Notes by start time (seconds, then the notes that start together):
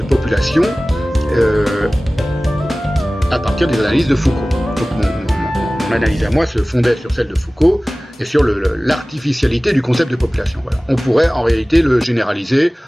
0.11 F1 D4 G4 A4 C5, kick, closed hi-hat, tambourine
0.37 F1 C5, kick, closed hi-hat, tambourine
0.51 D5, closed hi-hat, tambourine
0.63 E5, snare, clap, closed hi-hat, tambourine
0.77 F1
0.89 F2 C5, kick, closed hi-hat, tambourine
1.15 D2, kick, closed hi-hat, tambourine
1.29 closed hi-hat
1.41 G1 D4 G4 A4 C5, closed hi-hat, tambourine
1.54 tambourine
1.66 snare, clap, closed hi-hat, tambourine
1.81 A1
1.93 F1, kick, closed hi-hat, tambourine
2.06 F#1, kick, tambourine
2.18 G1 D4 F4 A4 C5, kick, closed hi-hat, tambourine
2.44 G1 D5, kick, closed hi-hat, tambourine
2.58 E5, tambourine
2.70 F5, snare, clap, closed hi-hat, tambourine
2.84 G1
2.96 G2 D5, kick, closed hi-hat, tambourine
3.22 F2, kick, closed hi-hat, tambourine
3.48 C2 D4 F4 A4 C5, kick, closed hi-hat, tambourine
3.62 tambourine
3.73 snare, clap, closed hi-hat, tambourine
3.88 D2
3.99 G1, closed hi-hat, tambourine
4.13 G#1, tambourine
4.25 A1 C4 E4 G4 B4, kick, closed hi-hat, tambourine
4.51 A1 C5, kick, closed hi-hat, tambourine
4.66 D5
4.77 snare, clap, closed hi-hat, tambourine
4.91 A1
5.03 A2 E5, kick, closed hi-hat, tambourine
5.29 G2 A5, kick, closed hi-hat, tambourine
5.55 C2 C4 E4 G4 B4, closed hi-hat, tambourine
5.80 snare, clap, closed hi-hat, tambourine
5.94 D2
6.06 D#1, kick, open hi-hat, tambourine
6.20 E1, kick, tambourine
6.32 kick, closed hi-hat
6.58 kick, closed hi-hat
6.72 closed hi-hat
6.84 snare, clap, closed hi-hat
7.10 kick, closed hi-hat
7.35 kick, closed hi-hat
7.61 kick, closed hi-hat
7.87 snare, clap, closed hi-hat
8.13 closed hi-hat
8.27 closed hi-hat
8.39 kick, closed hi-hat
8.65 kick, closed hi-hat
8.91 snare, clap, closed hi-hat
9.17 closed hi-hat
9.43 kick, closed hi-hat
9.69 closed hi-hat
9.94 snare, clap, closed hi-hat
10.20 kick, closed hi-hat
10.34 kick, closed hi-hat
10.46 kick, closed hi-hat
10.72 kick, closed hi-hat
10.98 snare, clap, closed hi-hat
11.24 kick, closed hi-hat
11.49 kick, closed hi-hat
11.75 kick, closed hi-hat
12.01 closed hi-hat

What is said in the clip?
population à partir des analyses de Foucault. Donc mon, analyse à moi se fondait sur celle de Foucault et sur l'artificialité du concept de population. On pourrait en réalité le généraliser